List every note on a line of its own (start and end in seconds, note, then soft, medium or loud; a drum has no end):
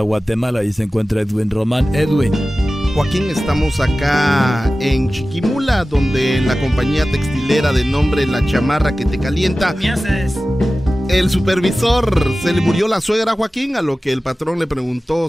1.80 2.01 G1 medium
1.80 1.98 G3 medium
1.80 1.98 A#3 medium
1.80 1.99 D4 medium
1.80 1.99 G4 medium
1.80 kick loud
1.80 closed hi-hat medium
2.05 2.42 G3 medium
2.05 2.42 A#3 medium
2.05 2.42 D4 medium
2.05 2.42 A#4 medium
2.05 closed hi-hat medium
2.19 2.80 G1 medium
2.32 2.48 G2 medium
2.32 2.48 G3 medium
2.32 2.49 A#3 medium
2.32 2.49 D4 medium
2.32 2.67 F5 medium
2.32 snare medium
2.32 closed hi-hat medium
2.57 3.29 G3 medium
2.57 3.29 A#3 medium
2.57 3.30 D4 medium
2.57 3.30 G4 medium
2.57 kick medium
2.57 closed hi-hat medium
2.69 2.87 D5 medium
2.84 3.04 C5 medium
2.84 kick medium
2.84 closed hi-hat medium
2.97 3.07 G1 medium
3.04 3.20 D5 medium
3.09 3.20 D2 medium
3.09 closed hi-hat medium
3.21 3.39 C5 medium
3.35 3.51 G2 medium
3.35 3.51 G3 medium
3.35 3.52 A#3 medium
3.35 3.52 D4 medium
3.35 4.89 A#4 medium
3.35 muted fingered electric bass stroke soft
3.35 snare loud
3.35 closed hi-hat medium
3.49 3.59 G2 medium
3.62 kick medium
3.62 open hi-hat medium
3.75 3.85 G1 medium
3.87 4.08 C2 medium
3.87 4.05 G3 medium
3.87 4.06 C4 medium
3.87 4.06 D#4 medium
3.87 4.06 G4 medium
3.87 kick medium
3.87 closed hi-hat medium
4.13 4.49 G3 medium
4.13 4.50 C4 medium
4.13 4.50 D#4 medium
4.13 4.50 G4 medium
4.13 muted fingered electric bass stroke soft
4.13 closed hi-hat medium
4.27 4.47 G2 medium
4.39 4.55 C3 medium
4.39 4.55 G3 medium
4.39 4.56 C4 medium
4.39 4.56 D#4 medium
4.39 snare medium
4.39 closed hi-hat medium
4.64 5.37 G3 medium
4.64 5.37 C4 medium
4.64 5.37 D#4 medium
4.64 5.37 G4 medium
4.64 kick medium
4.64 closed hi-hat medium
4.91 kick medium
4.91 closed hi-hat medium
5.04 5.14 G2 medium
5.17 5.38 G2 medium
5.17 closed hi-hat soft
5.43 5.59 C3 medium
5.43 5.59 G3 medium
5.43 5.59 C4 medium
5.43 5.60 D#4 medium
5.43 snare loud
5.43 closed hi-hat medium
5.69 5.79 G2 medium
5.69 kick medium
5.69 open hi-hat medium
5.95 6.15 G1 medium
5.95 6.13 G3 medium
5.95 6.13 A#3 medium
5.95 6.13 D4 medium
5.95 6.29 F4 medium
5.95 6.14 G4 medium
5.95 kick loud
5.95 closed hi-hat medium
6.21 6.57 G3 medium
6.21 6.57 A#3 medium
6.21 6.57 D4 medium
6.21 6.57 F#4 medium
6.21 closed hi-hat medium
6.32 6.95 G1 medium
6.32 6.48 D4 medium
6.46 6.62 G2 medium
6.46 6.63 G3 medium
6.46 6.63 A#3 medium
6.46 6.63 D4 medium
6.46 snare medium
6.46 closed hi-hat medium
6.50 6.65 C4 medium
6.66 6.82 D4 medium
6.72 7.44 G3 medium
6.72 7.44 A#3 medium
6.72 7.44 D4 medium
6.72 7.45 G4 medium
6.72 kick medium
6.72 closed hi-hat medium
6.83 6.99 G4 medium
6.98 7.17 F4 medium
6.98 kick medium
6.98 closed hi-hat medium
7.11 7.21 G1 medium
7.17 7.33 D4 medium
7.23 7.34 D2 medium
7.23 closed hi-hat medium
7.36 7.51 F4 medium
7.49 7.66 G2 medium
7.49 7.66 G3 medium
7.49 7.66 A#3 medium
7.49 7.66 D4 medium
7.49 7.70 A#4 medium
7.49 muted fingered electric bass stroke soft
7.49 snare loud
7.49 closed hi-hat medium
7.63 7.73 G2 medium
7.70 8.69 G4 medium
7.76 kick medium
7.76 open hi-hat medium
7.89 7.99 G1 medium
7.89 snare soft
8.02 8.23 D2 medium
8.02 8.20 G3 medium
8.02 8.20 A#3 medium
8.02 8.20 D4 medium
8.02 8.21 G4 medium
8.02 kick loud
8.02 closed hi-hat medium
8.28 8.64 G3 medium
8.28 8.64 A#3 medium
8.28 8.64 D4 medium
8.28 8.64 G4 medium
8.28 muted fingered electric bass stroke soft
8.28 closed hi-hat medium
8.41 8.61 D2 medium
8.41 kick medium
8.41 snare soft
8.53 8.69 G2 medium
8.53 8.70 G3 medium
8.53 8.70 A#3 medium
8.53 8.70 D4 medium
8.53 snare medium
8.53 closed hi-hat medium
8.80 9.52 G3 medium
8.80 9.52 A#3 medium
8.80 9.52 D4 medium
8.80 9.52 G4 medium
8.80 kick medium
8.80 closed hi-hat medium
9.06 kick medium
9.06 snare medium
9.19 9.29 D2 medium
9.19 snare medium
9.32 9.52 D2 medium
9.45 snare medium
9.57 9.73 G2 medium
9.57 9.73 G3 medium
9.57 9.73 A#3 medium
9.57 9.74 D4 medium
9.57 snare medium
9.83 9.94 D2 medium
9.83 snare medium
9.96 snare medium
10.09 10.29 C2 medium
10.09 10.27 G3 medium
10.09 10.27 C4 medium
10.09 10.27 D#4 medium
10.09 10.28 G4 medium
10.09 kick medium
10.09 closed hi-hat medium
10.34 10.71 G3 medium
10.34 10.71 C4 medium
10.34 10.71 D#4 medium
10.34 10.72 A#4 medium
10.34 closed hi-hat medium
10.48 11.09 C2 medium
10.60 10.76 C3 medium
10.60 10.77 G3 medium
10.60 10.77 C4 medium
10.60 10.77 D#4 medium
10.60 snare medium
10.60 closed hi-hat medium
10.86 11.58 G3 medium
10.86 11.58 C4 medium
10.86 11.58 D#4 medium
10.86 11.58 G4 medium
10.86 kick medium
10.86 closed hi-hat medium
11.12 kick medium
11.12 closed hi-hat medium
11.25 11.35 C2 medium
11.38 11.48 G2 medium
11.38 closed hi-hat medium
11.64 11.80 C3 medium
11.64 11.80 G3 medium
11.64 11.80 C4 medium
11.64 11.81 D#4 medium
11.64 muted fingered electric bass stroke soft
11.64 snare loud
11.64 closed hi-hat medium
11.76 11.87 C3 medium
11.90 kick medium
11.90 open hi-hat medium
12.03 12.13 C2 medium
12.03 snare soft
12.15 12.36 G2 medium
12.15 12.34 G3 medium
12.15 12.34 C4 medium
12.15 12.34 D#4 medium
12.15 12.50 F4 medium
12.15 12.34 G4 medium
12.15 kick medium
12.15 closed hi-hat medium
12.41 12.78 G3 medium
12.41 12.78 C4 medium
12.41 12.78 D#4 medium
12.41 12.79 G4 medium
12.41 muted fingered electric bass stroke soft
12.41 closed hi-hat medium
12.53 12.75 G2 medium
12.53 12.69 C4 medium
12.67 12.80 C3 medium
12.67 12.80 G3 medium
12.67 12.80 C4 medium
12.67 12.80 D#4 medium
12.67 snare medium
12.67 closed hi-hat medium